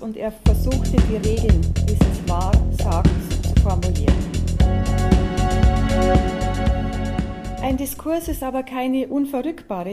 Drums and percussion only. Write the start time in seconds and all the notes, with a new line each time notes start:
0.46 kick, closed hi-hat
0.71 closed hi-hat
0.85 closed hi-hat
0.98 kick, snare, closed hi-hat
1.24 closed hi-hat
1.37 closed hi-hat
1.49 kick, closed hi-hat
1.63 closed hi-hat
1.76 closed hi-hat
1.88 closed hi-hat
2.01 kick, snare, closed hi-hat
2.14 closed hi-hat
2.27 closed hi-hat
2.41 closed hi-hat
2.53 kick, closed hi-hat
2.79 closed hi-hat
2.92 closed hi-hat
3.05 kick, snare, closed hi-hat
3.31 closed hi-hat
3.43 closed hi-hat
3.57 kick, closed hi-hat
3.70 closed hi-hat
3.83 closed hi-hat
3.95 closed hi-hat
4.08 kick, snare, closed hi-hat
4.21 closed hi-hat
4.34 closed hi-hat
4.48 closed hi-hat
4.60 kick, closed hi-hat
4.86 closed hi-hat
4.98 closed hi-hat
5.12 kick, snare, closed hi-hat
5.37 closed hi-hat
5.50 closed hi-hat
5.63 kick, closed hi-hat
5.76 closed hi-hat
5.89 closed hi-hat
6.02 closed hi-hat
6.15 kick, snare, closed hi-hat
6.28 closed hi-hat
6.41 closed hi-hat
6.54 closed hi-hat
6.66 kick, closed hi-hat
6.93 closed hi-hat
7.05 closed hi-hat
7.18 kick, snare, closed hi-hat
7.44 closed hi-hat
7.57 closed hi-hat
7.70 kick, closed hi-hat
7.83 closed hi-hat
7.95 closed hi-hat
8.09 closed hi-hat
8.22 kick, snare, closed hi-hat
8.35 closed hi-hat
8.48 closed hi-hat
8.61 closed hi-hat